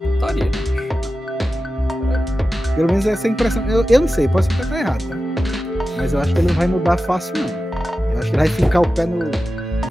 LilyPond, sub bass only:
\new Staff \with { instrumentName = "Sub bass" } { \clef bass \time 4/4 \key f \lydian \tempo 4 = 121 c,8 g,,8. c,16 r2 c,16 r16 | c,8 g,,8. c,16 r4 r16 g,,8 g,,8 g,,16 | f,,8 f,8. f,,16 r2 f,,16 r16 | f,,8 f,8. f,,16 r2 f,,16 r16 |
a,,8 a,8. a,,16 r2 a,,16 r16 | }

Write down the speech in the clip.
putaria, né, macho? Não. Peraí. Pelo menos essa é a impressão. Eu, eu não sei, posso até estar errado, tá? Mas eu acho que ele não vai mudar fácil, não. Eu acho que ele vai ficar o pé no, no